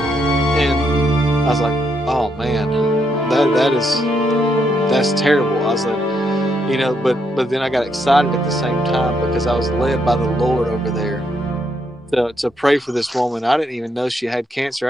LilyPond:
<<
  \new Staff \with { instrumentName = "Violin section" } { \time 3/4 \key d \minor \tempo 4 = 62 cis'''4 d'''4. r8 | d''2.~ | d''4 cis''4. r8 | d''2.~ |
d''2. | }
  \new Staff \with { instrumentName = "Violin section" } { \time 3/4 \key d \minor << { f''4 f''4. r8 | a'2.~ | a'2~ a'8 r8 | a'2.~ |
a'2. | } \\ { a'4 a'4. r8 | f'2.~ | f'4 e'4. r8 | f'2.~ |
f'2. | } >> }
  \new Staff \with { instrumentName = "Viola section" } { \time 3/4 \key d \minor f'2~ f'8 r8 | a4 e'8 d'8 bes8. a16 | g2~ g8 r8 | f2.~ |
f2. | }
  \new Staff \with { instrumentName = "Cello section" } { \clef bass \time 3/4 \key d \minor cis'4 d'4. r8 | d2.~ | d2~ d8 r8 | d,2.~ |
d,2. | }
  \new Staff \with { instrumentName = "Double bass section" } { \clef bass \time 3/4 \key d \minor d,2~ d,8 r8 | d,4 r2 | r2. | d,2.~ |
d,2. | }
>>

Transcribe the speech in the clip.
and I was like, "Oh man, that that is that's terrible." I was like, you know, but but then I got excited at the same time because I was led by the Lord over there to to pray for this woman. I didn't even know she had cancer.